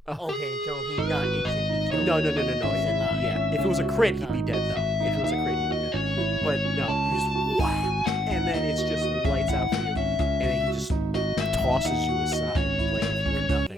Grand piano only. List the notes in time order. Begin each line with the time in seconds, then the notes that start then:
0.98 D#4
1.22 F#4
1.69 D#4
1.93 D#4
2.16 F#4
2.40 F#4
2.64 C#4
2.88 E4
3.35 C#4
3.58 C#4
3.82 F#4
4.06 F#4
4.30 D#4
4.53 F#4
5.00 D#4
5.24 D#4
5.47 F#4
5.70 F#4
5.94 C#4
6.18 E4
6.65 C#4
6.88 C#4
7.12 F#4
7.35 F#4
7.60 D#4
7.83 F#4
8.31 D#4
8.55 D#4
8.78 F#4
9.02 F#4
9.25 C#4
9.49 E4
9.96 C#4
10.19 C#4
10.43 F#4
10.67 F#4
10.91 D#4
11.15 F#4
11.62 D#4
11.85 D#4
12.09 F#4
12.32 F#4
12.56 C#4
12.79 E4
13.26 C#4
13.49 C#4